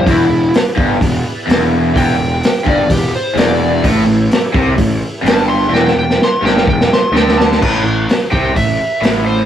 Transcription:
<<
  \new Staff \with { instrumentName = "Electric slide guitar" } { \time 4/4 \key e \dorian \tempo 4 = 127 e'4 r2. | g''4. d''8 g'8 c''8 d''4 | r2. a''8 c'''8 | g''8 g''8 c'''8 g''8 g''8 c'''8 g''8 a''8 |
r4. g''8 e''4. c''8 | }
  \new Staff \with { instrumentName = "Tonewheel organ" } { \time 4/4 \key e \dorian \tuplet 3/2 { <c' f' a' dis''>8 <b e' gis' d''>4~ } <b e' gis' d''>2.~ | <b e' gis' d''>1 | <a e' g' cis''>1 | <b e' gis' d''>1 |
r1 | }
  \new Staff \with { instrumentName = "Overdriven electric guitar" } { \clef bass \time 4/4 \key e \dorian e,8 e,8 r8 g,8 e,8 r8 e,4 | e,8 e,8 r8 g,8 e,8 r8 e,4 | a,8 a,8 r8 c8 a,8 r8 g,4 | e,8 e,8 r8 g,8 e,8 r8 d4 |
a,8 a,8 r8 c8 a,8 r8 a,4 | }
  \new Staff \with { instrumentName = "Picked electric bass" } { \clef bass \time 4/4 \key e \dorian e,,8 e,,8 r8 g,,8 e,,8 r8 e,,4 | e,,8 e,,8 r8 g,,8 e,,8 r8 e,,4 | a,,8 a,,8 r8 c,8 a,,8 r8 g,,4 | e,,8 e,,8 r8 g,,8 e,,8 r8 d,4 |
a,,8 a,,8 r8 c,8 a,,8 r8 a,,4 | }
  \new DrumStaff \with { instrumentName = "Drums" } \drummode { \time 4/4 <hho bd>4 <hho sn>8 bd8 <hho bd>4 <hho sn>4 | <hho bd>4 <hho sn>8 bd8 <hho bd>4 <hho sn>4 | <hho bd>4 <hho sn>8 bd8 <hho bd>4 <hho sn>4 | sn16 sn8 sn16 sn8 sn16 sn16 bd16 sn16 sn8 sn16 sn16 sn16 sn16 |
<cymc bd>4 <hho sn>8 bd8 <hho bd>4 <hho sn>4 | }
>>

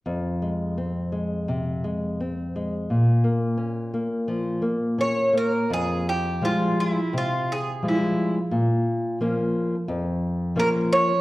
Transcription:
<<
  \new Staff \with { instrumentName = "Bouzouki" } { \time 4/4 \key f \minor \tempo 4 = 86 r1 | r2. des''8 bes'8 | aes'8 g'8 f'8 e'8 f'8 aes'8 e'8. r16 | r2. bes'8 des''8 | }
  \new Staff \with { instrumentName = "Nylon-string guitar" } { \clef bass \time 4/4 \key f \minor f,8 aes8 c'8 aes8 c8 aes8 c'8 aes8 | bes,8 bes8 des'8 bes8 f8 bes8 des'8 bes8 | f,4 <f g aes>4 c4 <f g aes>4 | bes,4 <f bes des'>4 f,4 <f bes des'>4 | }
>>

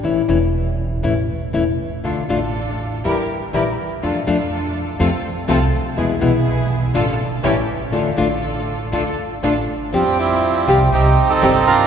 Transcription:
<<
  \new Staff \with { instrumentName = "String section" } { \time 4/4 \key d \minor \tempo 4 = 121 r1 | <d' f' a'>8 <d' f' a'>4. <e' g' bes'>8 r8 <e' g' bes'>8 r8 | <d' f' a'>8 <d' f' a'>4. <c' f' a'>8 r8 <c' f' a'>8 r8 | <b e' gis'>8 <b e' gis'>4. <d' f' a'>8 r8 <cis' g' a'>8 r8 |
<d' f' a'>8 <d' f' a'>4. <d' f' a'>8 r8 <d' f' a'>8 r8 | \key f \major <f c' g'>4. <c' f' g'>8 <c' ees' g'>8 r8 <c' ees' g'>8 r8 | }
  \new Staff \with { instrumentName = "Bandoneon" } { \time 4/4 \key d \minor << { r1 | r1 | r1 | r1 |
r1 | \key f \major c'8 e'4 f'8 g'8. a'8. bes'8 | } \\ { r1 | r1 | r1 | r1 |
r1 | <f g>8 <g c'>4. <c' ees'>8. <c' ees'>8. <d' f'>8 | } >> }
  \new Staff \with { instrumentName = "Nylon-string guitar" } { \time 4/4 \key d \minor <e a cis' e'>8 <e a cis' e'>8 r4 <e a cis' e'>8 r8 <e a cis' e'>8 r8 | <d a d' f'>8 <d a d' f'>8 r4 <e g e'>8 r8 <e g e'>8 r8 | <f a d' f'>8 <f a d' f'>8 r4 <c f a c' f'>8 r8 <c f a c' f'>8 r8 | <b, e gis b e'>8 <b, e gis b e'>8 r4 <d a d' f'>8 r8 <e g cis' e'>8 r8 |
<d a d' f'>8 <d a d' f'>8 r4 <d a d' f'>8 r8 <d a d' f'>8 r8 | \key f \major <f g c' g'>8 r4 <c ees g c' g'>8 r4 <c ees g c' g'>8 r8 | }
  \new Staff \with { instrumentName = "Upright bass" } { \clef bass \time 4/4 \key d \minor a,,16. r32 e,,4~ e,,16. r32 a,,16. r8 r32 e,,16. r8 r32 | d,16. r32 a,,4~ a,,16. r32 e,16. r8 r32 bes,,16. r8 r32 | f,16. r32 f,4~ f,16. r32 f,16. r8 r32 c,16. r8 r32 | e,16. r32 b,,4~ b,,16. r32 a,,16. r8 r32 a,,16. r8 r32 |
d,16. r32 a,,4~ a,,16. r32 d,16. r8 r32 a,,16. r8 r32 | \key f \major f,4~ f,16. r32 c,16. r32 c,16. r8 r32 g,,16. r16 b,,32 c,32 r32 | }
>>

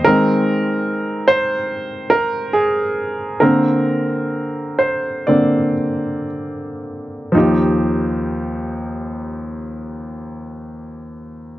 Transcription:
<<
  \new Staff \with { instrumentName = "Grand piano" } { \time 4/4 \key ees \major \tempo 4 = 62 bes'4. c''4 bes'8 aes'8. r16 | bes'4. c''8 d''4 r4 | <f ees' g'>1 | }
  \new Staff \with { instrumentName = "Grand piano" } { \time 4/4 \key ees \major <ees aes c'>4. r2 r8 | <d bes c'>4. r8 <d bes c'>8 r4. | ees,1 | }
>>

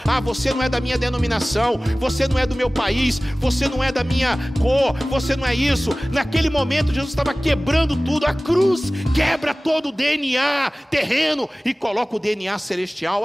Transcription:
<<
  \new Staff \with { instrumentName = "Marimba" } { \time 5/4 \key c \lydian \tempo 4 = 133 d'4 c'8 e'4 d'8 e'4 e'8 e'8 | d'4 e'8 d'4 b8 d'4 b8 d'8 | d'4 c'8 e'4 d'8 e'4 e'8 e'8 | d'4 e'8 d'4 b8 d'4 b8 d'8 |
c'8 r1 r8 | }
  \new Staff \with { instrumentName = "Fretless electric bass" } { \clef bass \time 5/4 \key c \lydian c,8 r16 b,,16 r16 b,,8. c,8 e,8 r16 c,16 r16 a,8 r16 d,8 | g,,8 r16 fis,,16 r16 fis,,8. g,,8 b,,8 r16 g,,16 r16 e,8 r16 b,,8 | c,8 r16 b,,16 r16 b,,8. c,8 e,8 r16 c,16 r16 a,8 r16 g,8 | c,8 r16 b,,16 r16 b,,8. c,8 e,8 r16 c,16 r16 a,8 r16 g,8 |
c,8 r1 r8 | }
  \new DrumStaff \with { instrumentName = "Drums" } \drummode { \time 5/4 <hh bd>8 hh8 <hh sn>8 hh8 hh8 <hh bd>8 <hh sn>8 hh8 <hh bd>8 hh8 | <hh bd>8 hh8 <hh sn>8 hh8 hh8 <hh bd>8 <hh sn>8 hh8 <hh bd>8 <hh sn>8 | <hh bd>8 hh8 <hh sn>8 hh8 hh8 <hh bd>8 <hh sn>8 <hh sn>8 <hh bd>8 hh8 | <hh bd>8 hh8 <hh sn>8 <hh bd>8 <hh bd>8 <hh sn>8 hh8 hh8 hh8 hh8 |
<cymc bd>4 r4 r4 r4 r4 | }
>>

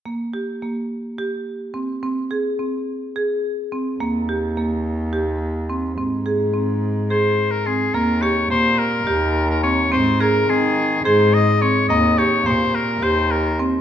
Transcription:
<<
  \new Staff \with { instrumentName = "Oboe" } { \time 7/8 \key ees \mixolydian \tempo 4 = 106 r2. r8 | r2. r8 | r2. r8 | r2 c''8. bes'16 aes'8 |
bes'8 des''8 c''8 bes'4~ bes'16 bes'16 des''8 | c''8 bes'8 aes'4 c''8 ees''8 des''8 | ees''8 des''8 c''8 bes'8 c''8 bes'8 r8 | }
  \new Staff \with { instrumentName = "Marimba" } { \time 7/8 \key ees \mixolydian bes8 g'8 bes4 g'4 c'8 | c'8 aes'8 c'4 aes'4 c'8 | bes8 g'8 bes4 g'4 c'8 | c'8 aes'8 c'4 aes'4 c'8 |
bes8 g'8 bes4 g'4 c'8 | c'8 aes'8 c'4 aes'4 c'8 | bes8 g'8 bes4 g'4 c'8 | }
  \new Staff \with { instrumentName = "Cello" } { \clef bass \time 7/8 \key ees \mixolydian r2. r8 | r2. r8 | ees,2.~ ees,8 | aes,2.~ aes,8 |
ees,4 bes,4 ees,4. | aes,4 ees4 aes,4. | ees,4 bes,4 ees,4. | }
>>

